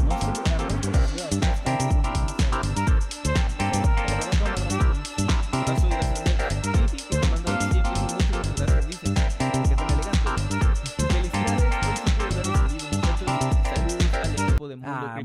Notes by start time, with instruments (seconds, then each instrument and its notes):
Already playing: string section G4 G5, riser
0.10 clav A#3 C4 F4 G4 A4, muted fingered electric bass stroke, closed hi-hat, shaker
0.21 fingered electric bass G1, open hi-hat
0.35 closed hi-hat, shaker
0.45 kick, snare, shaker
0.59 clav A#3 C4 F4 G4 A4, closed hi-hat, shaker
0.70 fingered electric bass G1, open hi-hat
0.83 fingered electric bass G2, closed hi-hat, shaker
0.94 fingered electric bass C2, clav C4 D4 E4 G4 A#4, string section D4 E6, kick, crash, shaker
1.07 shaker
1.18 open hi-hat
1.31 fingered electric bass G2, closed hi-hat, shaker
1.42 clav C4 D4 E4 G4 A#4, kick, snare, shaker
1.56 shaker
1.66 fingered electric bass C3, clav C4 D4 E4 G4 A#4, open hi-hat
1.80 fingered electric bass C3, closed hi-hat, shaker
1.91 kick, shaker
2.04 clav C4 D4 E4 G4 A#4, muted fingered electric bass stroke, closed hi-hat, shaker
2.15 fingered electric bass C2, kick, open hi-hat
2.28 closed hi-hat, shaker
2.39 kick, snare, shaker
2.52 clav C4 D4 E4 G4 A#4, closed hi-hat, shaker
2.63 fingered electric bass G1, open hi-hat
2.76 fingered electric bass G2, trumpet section A#4, closed hi-hat, shaker
2.87 fingered electric bass G1, clav A#3 C4 F4 G4 A4, kick, shaker
3.01 shaker
3.11 open hi-hat
3.25 fingered electric bass D2, trumpet section C5, closed hi-hat, shaker
3.35 clav A#3 C4 F4 G4 A4, kick, snare, shaker
3.49 shaker
3.59 fingered electric bass G2, clav A#3 C4 F4 G4 A4, open hi-hat
3.73 fingered electric bass G2, closed hi-hat, shaker
3.84 trumpet section A#4, kick, shaker
3.97 clav A#3 C4 F4 G4 A4, muted fingered electric bass stroke, closed hi-hat, shaker
4.08 fingered electric bass G1, open hi-hat
4.22 closed hi-hat, shaker
4.32 kick, snare, shaker
4.45 clav A#3 C4 F4 G4 A4, closed hi-hat, shaker
4.56 fingered electric bass G1, open hi-hat
4.70 fingered electric bass G2, trumpet section G4, closed hi-hat, shaker
4.80 fingered electric bass C2, clav C4 D4 E4 G4 A#4, kick, shaker
4.94 shaker
5.05 open hi-hat
5.18 fingered electric bass G2, closed hi-hat, shaker
5.28 clav C4 D4 E4 G4 A#4, kick, snare, shaker
5.43 shaker
5.53 fingered electric bass C3, clav C4 D4 E4 G4 A#4, open hi-hat
5.67 fingered electric bass C3, closed hi-hat, shaker
5.78 kick, shaker
5.91 clav C4 D4 E4 G4 A#4, muted fingered electric bass stroke, closed hi-hat, shaker
6.02 fingered electric bass C2, kick, open hi-hat
6.16 closed hi-hat, shaker
6.26 kick, snare, shaker
6.39 clav C4 D4 E4 G4 A#4, closed hi-hat, shaker
6.50 fingered electric bass G1, open hi-hat
6.63 fingered electric bass G2, trumpet section A#4, closed hi-hat, shaker
6.74 fingered electric bass G1, clav A#3 C4 F4 G4 A4, kick, shaker
6.88 closed hi-hat, shaker
6.98 open hi-hat
7.12 fingered electric bass D2, trumpet section C5, closed hi-hat, shaker
7.22 clav A#3 C4 F4 G4 A4, kick, snare, shaker
7.36 closed hi-hat, shaker
7.47 fingered electric bass G2, clav A#3 C4 F4 G4 A4, trumpet section F5, open hi-hat
7.60 fingered electric bass G2, closed hi-hat, shaker
7.71 kick, shaker
7.84 clav A#3 C4 F4 G4 A4, muted fingered electric bass stroke, closed hi-hat, shaker
7.95 fingered electric bass G1, open hi-hat
8.09 closed hi-hat, shaker
8.20 kick, snare, shaker
8.33 clav A#3 C4 F4 G4 A4, closed hi-hat, shaker
8.43 fingered electric bass G1, open hi-hat
8.57 fingered electric bass F1, closed hi-hat, shaker
8.68 fingered electric bass C2, clav C4 D4 E4 G4 A#4, string section D4 E6, kick, shaker
8.81 shaker
8.92 open hi-hat
9.05 fingered electric bass G2, closed hi-hat, shaker
9.16 clav C4 D4 E4 G4 A#4, kick, snare, shaker
9.30 shaker
9.40 fingered electric bass C3, clav C4 D4 E4 G4 A#4, open hi-hat
9.54 fingered electric bass C3, closed hi-hat, shaker
9.65 kick, shaker
9.78 clav C4 D4 E4 G4 A#4, muted fingered electric bass stroke, closed hi-hat, shaker
9.89 fingered electric bass C2, kick, open hi-hat
10.02 closed hi-hat, shaker
10.13 kick, snare, shaker
10.26 clav C4 D4 E4 G4 A#4, closed hi-hat, shaker
10.37 fingered electric bass G1, open hi-hat
10.50 fingered electric bass G2, trumpet section A#4, closed hi-hat, shaker
10.61 fingered electric bass G1, clav A#3 C4 F4 G4 A4, kick, shaker
10.75 shaker
10.86 open hi-hat
10.99 fingered electric bass D2, trumpet section C5, closed hi-hat, shaker
11.09 clav A#3 C4 F4 G4 A4, kick, snare, shaker
11.24 shaker
11.33 fingered electric bass G2, clav A#3 C4 F4 G4 A4, open hi-hat
11.47 fingered electric bass G2, closed hi-hat, shaker
11.58 trumpet section A#4, kick, shaker
11.71 clav A#3 C4 F4 G4 A4, muted fingered electric bass stroke, closed hi-hat, shaker
11.82 fingered electric bass G1, open hi-hat
11.96 closed hi-hat, shaker
12.06 kick, snare, shaker
12.19 clav A#3 C4 F4 G4 A4, closed hi-hat, shaker
12.30 fingered electric bass G1, open hi-hat
12.44 fingered electric bass G2, trumpet section G4, closed hi-hat, shaker
12.54 fingered electric bass C2, clav C4 D4 E4 G4 A#4, kick, shaker
12.69 shaker
12.79 open hi-hat
12.92 fingered electric bass G2, closed hi-hat, shaker
13.03 clav C4 D4 E4 G4 A#4, kick, snare, shaker
13.17 shaker
13.27 fingered electric bass C3, clav C4 D4 E4 G4 A#4, open hi-hat
13.41 fingered electric bass C3, closed hi-hat, shaker
13.52 kick, shaker
13.65 clav C4 D4 E4 G4 A#4, muted fingered electric bass stroke, closed hi-hat, shaker
13.76 fingered electric bass C2, kick, open hi-hat
13.89 closed hi-hat, shaker
14.00 kick, snare, shaker
14.13 clav C4 D4 E4 G4 A#4, closed hi-hat, shaker
14.24 fingered electric bass G1, open hi-hat
14.37 fingered electric bass G2, trumpet section A#4, closed hi-hat, shaker
14.48 fingered electric bass G1, clav A#3 C4 F4 G4 A4, kick, shaker